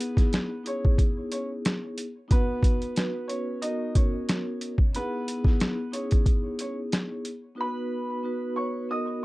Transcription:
0.00 0.13 B3 loud
0.00 0.61 B3 medium
0.00 0.13 D#4 medium
0.00 0.14 E4 medium
0.00 0.14 G#4 loud
0.00 0.61 B4 loud
0.00 closed hi-hat medium
0.16 0.47 B3 loud
0.16 0.48 D#4 medium
0.16 0.48 E4 medium
0.16 0.48 G#4 loud
0.16 kick medium
0.16 snare soft
0.16 closed hi-hat soft
0.33 snare loud
0.33 closed hi-hat medium
0.64 2.02 B3 medium
0.64 2.02 D#4 medium
0.64 2.02 E4 medium
0.64 2.03 G#4 loud
0.64 0.96 C#5 medium
0.64 closed hi-hat medium
0.68 0.97 C#4 medium
0.85 kick medium
0.98 kick medium
0.98 closed hi-hat medium
1.32 1.48 C#4 medium
1.32 1.48 C#5 medium
1.32 closed hi-hat medium
1.65 snare loud
1.65 closed hi-hat medium
1.98 closed hi-hat medium
2.28 2.90 B3 medium
2.28 2.91 D#4 medium
2.28 2.91 F#4 medium
2.28 2.92 B4 loud
2.28 kick loud
2.28 closed hi-hat medium
2.32 3.27 B3 medium
2.32 3.26 B4 loud
2.63 kick loud
2.63 closed hi-hat medium
2.82 closed hi-hat soft
2.95 3.57 B3 medium
2.95 3.57 D#4 medium
2.95 3.58 F#4 medium
2.95 3.58 B4 loud
2.95 snare loud
2.95 closed hi-hat medium
3.28 3.59 C#4 medium
3.28 3.58 C#5 medium
3.28 closed hi-hat medium
3.62 4.69 B3 medium
3.62 4.69 D#4 medium
3.62 3.92 D#4 medium
3.62 4.70 F#4 medium
3.62 4.70 A#4 loud
3.62 3.92 D#5 medium
3.62 closed hi-hat medium
3.95 4.91 C#4 medium
3.95 4.90 C#5 medium
3.95 kick medium
3.95 closed hi-hat medium
4.29 snare loud
4.29 closed hi-hat medium
4.61 closed hi-hat medium
4.78 kick medium
4.93 5.41 B3 loud
4.93 5.90 B3 medium
4.93 5.41 D#4 medium
4.93 5.41 E4 medium
4.93 5.42 G#4 loud
4.93 5.90 B4 loud
4.93 closed hi-hat medium
5.28 closed hi-hat medium
5.44 5.75 B3 loud
5.44 5.75 D#4 medium
5.44 5.76 E4 medium
5.44 5.76 G#4 loud
5.44 kick loud
5.44 snare soft
5.60 snare loud
5.60 closed hi-hat medium
5.91 7.29 B3 medium
5.91 6.23 C#4 medium
5.91 7.30 D#4 medium
5.91 7.30 E4 medium
5.91 7.30 G#4 loud
5.91 6.23 C#5 medium
5.91 closed hi-hat medium
6.11 kick medium
6.11 closed hi-hat medium
6.26 kick medium
6.26 closed hi-hat medium
6.59 6.77 C#4 medium
6.59 6.76 C#5 medium
6.59 closed hi-hat medium
6.92 snare loud
6.92 closed hi-hat medium
7.25 closed hi-hat medium
7.55 8.18 B3 medium
7.55 8.18 D#4 medium
7.55 8.19 F#4 medium
7.55 8.19 B4 loud
7.61 8.55 B4 medium
7.61 8.54 B5 loud
8.23 8.85 B3 medium
8.23 8.85 D#4 medium
8.23 8.85 F#4 medium
8.23 8.86 B4 loud
8.56 8.86 C#5 medium
8.56 8.86 C#6 medium
8.89 9.25 B3 loud
8.89 9.25 D#4 medium
8.89 9.25 F#4 medium
8.89 9.25 A#4 loud
8.89 9.20 D#5 medium
8.89 9.20 D#6 medium

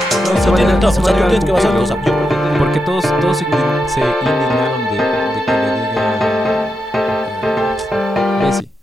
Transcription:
0.00 0.37 C5 medium
0.00 0.37 C6 medium
0.00 closed hi-hat soft
0.00 cabasa soft
0.11 0.32 G3 medium
0.11 0.32 F4 medium
0.11 0.32 A4 medium
0.11 0.32 C5 medium
0.11 0.32 D5 medium
0.11 open hi-hat loud
0.11 cabasa medium
0.25 closed hi-hat medium
0.25 cabasa soft
0.35 0.57 G3 medium
0.35 0.57 F4 medium
0.35 0.57 G4 medium
0.35 8.17 A4 medium
0.35 0.57 A#4 medium
0.35 0.57 D5 medium
0.35 8.17 A5 medium
0.35 impact medium
0.60 0.76 G3 medium
0.60 0.76 F4 medium
0.60 0.76 G4 medium
0.60 0.76 A#4 medium
0.60 0.76 D5 medium
1.09 1.20 G3 medium
1.09 1.19 F4 medium
1.09 1.19 G4 medium
1.09 1.19 A#4 medium
1.09 1.19 D5 medium
1.23 1.35 G3 medium
1.23 1.35 F4 medium
1.23 1.35 G4 medium
1.23 1.35 A#4 medium
1.23 1.35 D5 medium
1.57 1.80 G3 medium
1.57 1.80 F4 medium
1.57 1.80 G4 medium
1.57 1.80 A#4 medium
1.57 1.80 D5 loud
2.06 2.22 D3 medium
2.06 2.22 F4 medium
2.06 2.22 G4 medium
2.06 2.22 A#4 medium
2.06 2.22 D5 medium
2.31 2.52 D3 medium
2.31 2.52 F4 medium
2.31 2.52 A4 medium
2.31 2.52 C5 medium
2.31 2.52 D5 medium
2.55 2.71 D3 medium
2.55 2.71 F4 medium
2.55 2.71 A4 medium
2.55 2.71 C5 medium
2.55 2.71 D5 medium
3.04 3.15 D3 medium
3.04 3.15 F4 medium
3.04 3.15 A4 medium
3.04 3.15 C5 medium
3.04 3.15 D5 medium
3.18 3.30 D3 medium
3.18 3.30 F4 medium
3.18 3.30 A4 medium
3.18 3.30 C5 medium
3.18 3.30 D5 medium
3.52 3.75 D3 medium
3.52 3.75 F4 medium
3.52 3.75 A4 medium
3.52 3.75 C5 medium
3.52 3.75 D5 loud
4.01 4.17 F4 medium
4.01 4.17 A4 medium
4.01 4.17 C5 medium
4.01 4.17 D5 medium
4.26 4.47 C4 medium
4.26 4.47 G4 medium
4.26 4.47 A#4 medium
4.26 4.47 C5 medium
4.26 4.47 D#5 loud
4.50 4.66 C4 medium
4.50 4.66 G4 medium
4.50 4.66 A#4 medium
4.50 4.66 C5 medium
4.50 4.66 D#5 medium
4.99 5.10 C4 medium
4.99 5.10 G4 medium
4.99 5.10 A#4 medium
4.99 5.10 C5 medium
4.99 5.10 D#5 medium
5.13 5.26 C4 medium
5.13 5.26 G4 medium
5.13 5.26 A#4 medium
5.13 5.26 C5 medium
5.13 5.26 D#5 medium
5.48 5.71 C4 medium
5.48 5.71 G4 medium
5.48 5.71 A#4 medium
5.48 5.71 C5 medium
5.48 5.71 D#5 loud
5.96 6.12 A3 medium
5.96 6.12 G4 medium
5.96 6.12 A4 medium
5.96 6.12 C5 medium
5.96 6.12 D#5 medium
6.21 6.42 A3 medium
6.21 6.42 G4 medium
6.21 6.42 A4 medium
6.21 6.42 C5 medium
6.21 6.42 D#5 medium
6.45 6.61 A3 medium
6.45 6.61 G4 medium
6.45 6.61 A4 medium
6.45 6.61 C5 medium
6.45 6.61 D#5 medium
6.94 7.05 A3 medium
6.94 7.05 G4 medium
6.94 7.05 A4 medium
6.94 7.05 C5 medium
6.94 7.05 D#5 medium
7.08 7.21 A3 medium
7.08 7.21 G4 medium
7.08 7.21 A4 medium
7.08 7.21 C5 medium
7.08 7.21 D#5 medium
7.43 7.55 A3 medium
7.43 7.55 G4 medium
7.43 7.55 A4 medium
7.43 7.55 C5 medium
7.43 7.55 D#5 medium
7.57 7.70 A3 medium
7.57 7.70 G4 medium
7.57 7.70 A4 medium
7.57 7.69 C5 medium
7.57 7.70 G5 medium
7.92 8.13 G3 medium
7.92 8.13 G4 medium
7.92 8.13 A4 medium
7.92 8.13 C5 medium
7.92 8.13 D5 medium
8.16 8.37 G3 medium
8.16 8.37 F4 medium
8.16 8.37 G4 medium
8.16 8.60 G4 medium
8.16 8.37 A#4 medium
8.16 8.37 D5 medium
8.16 8.60 G5 medium
8.40 8.56 G3 medium
8.40 8.56 F4 medium
8.40 8.56 G4 medium
8.40 8.56 A#4 medium
8.40 8.56 D5 medium

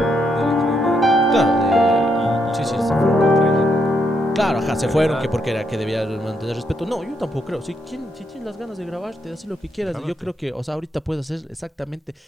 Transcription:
0.00 2.88 D#2 medium
0.00 0.24 A#2 soft
0.00 0.66 A#3 soft
0.00 1.03 G#5 medium
0.41 1.09 D4 soft
0.84 1.55 F4 soft
1.02 1.72 G5 medium
1.28 2.03 D4 soft
1.72 2.57 A#3 soft
1.72 3.23 F5 medium
2.25 2.94 A#2 soft
2.78 3.06 A#3 soft
2.90 7.80 D#2 soft
2.96 7.86 A#2 soft
3.01 7.92 G3 soft
3.07 7.97 A#3 soft
3.13 8.03 D#4 soft
3.19 8.09 G4 soft
3.19 8.12 G5 soft

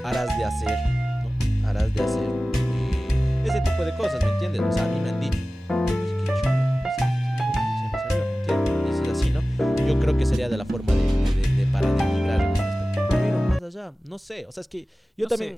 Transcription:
0.11 0.28 E5 medium
0.11 muted upright bass stroke soft
0.11 snare medium
0.28 0.83 D2 medium
0.28 0.66 G#5 medium
0.28 kick soft
0.28 hi-hat pedal medium
0.28 ride medium
0.66 1.19 F5 medium
0.66 ride medium
0.85 1.39 B1 medium
0.85 kick soft
1.40 1.95 G#1 medium
1.40 kick soft
1.40 hi-hat pedal medium
1.40 ride medium
1.79 kick soft
1.79 ride soft
1.97 2.51 A1 medium
1.97 3.54 G3 medium
1.97 3.55 B3 medium
1.97 3.55 C4 medium
1.97 3.55 E4 medium
1.97 kick soft
1.97 ride medium
2.53 2.88 B1 medium
2.53 kick soft
2.53 snare soft
2.53 hi-hat pedal medium
2.53 ride medium
2.91 muted upright bass stroke soft
2.91 kick soft
2.91 ride soft
3.09 3.62 C2 medium
3.09 kick soft
3.09 ride medium
3.49 3.65 F5 medium
3.64 4.18 E2 medium
3.64 4.03 E5 medium
3.64 kick soft
3.64 hi-hat pedal medium
3.64 ride medium
4.03 4.20 D#5 medium
4.03 ride soft
4.20 4.74 G2 medium
4.20 4.45 D5 medium
4.20 kick soft
4.20 ride medium
4.58 5.28 F3 medium
4.58 5.28 A3 medium
4.58 5.28 B3 medium
4.58 5.29 E4 medium
4.76 5.30 A2 medium
4.76 kick soft
4.76 hi-hat pedal medium
4.76 ride medium
5.32 5.85 F2 medium
5.32 kick soft
5.32 ride medium
5.69 5.85 F3 medium
5.69 5.85 A3 medium
5.69 5.85 B3 medium
5.69 5.86 F4 medium
5.87 6.41 G2 medium
5.87 6.26 A4 medium
5.87 kick soft
5.87 hi-hat pedal medium
5.87 ride medium
6.26 6.44 D5 medium
6.26 ride soft
6.43 6.78 C3 medium
6.43 6.82 E5 medium
6.43 kick soft
6.43 ride medium
6.81 muted upright bass stroke soft
6.85 7.00 F5 medium
6.98 7.52 B2 medium
6.98 7.37 G5 medium
6.98 kick soft
6.98 hi-hat pedal medium
6.98 ride medium
7.38 7.55 G#5 medium
7.38 ride soft
7.54 7.90 A2 medium
7.54 7.93 A5 loud
7.54 kick soft
7.54 ride medium
7.92 8.10 E5 medium
7.92 muted upright bass stroke soft
8.09 8.64 G2 medium
8.09 8.47 C5 medium
8.09 kick soft
8.09 hi-hat pedal medium
8.09 ride medium
8.49 9.18 G3 medium
8.49 9.18 C4 medium
8.49 9.19 D4 medium
8.49 9.19 E4 medium
8.49 9.00 A#4 medium
8.49 ride soft
8.66 9.20 E2 medium
8.66 kick soft
8.66 ride medium
9.04 ride soft
9.21 9.75 B1 medium
9.21 kick soft
9.21 hi-hat pedal soft
9.21 ride medium
9.59 10.29 G3 medium
9.59 10.29 A#3 medium
9.59 10.29 D4 medium
9.59 10.30 E4 medium
9.76 10.31 C2 medium
9.76 kick soft
9.76 ride medium
10.31 10.86 G1 medium
10.31 hi-hat pedal medium
10.31 high tom soft
10.51 high tom medium
10.69 high tom medium
10.87 11.42 F1 medium
10.87 11.22 G3 medium
10.87 11.23 A3 soft
10.87 11.23 C4 soft
10.87 11.23 D4 medium
10.87 kick medium
10.87 crash medium
11.07 snare soft
11.25 snare soft
11.43 11.97 C2 medium
11.43 kick soft
11.43 hi-hat pedal medium
11.43 ride medium
11.80 12.51 G3 medium
11.80 12.51 A3 medium
11.80 12.52 C4 medium
11.80 12.51 D4 medium
11.80 ride soft
11.99 12.53 F2 medium
11.99 12.37 G5 medium
11.99 kick soft
11.99 ride medium
12.38 12.55 F5 medium
12.38 kick medium
12.54 13.09 G2 medium
12.54 kick soft
12.54 hi-hat pedal medium
12.54 ride medium
12.59 12.94 E5 medium
12.93 13.12 D5 medium
12.93 ride soft
13.09 13.59 B2 medium
13.09 13.44 F#3 medium
13.09 13.45 A3 medium
13.09 13.45 C#4 medium
13.09 13.45 D#4 medium
13.09 kick soft
13.09 ride medium
13.13 13.49 D#5 medium
13.49 13.59 C#5 medium
13.49 kick medium

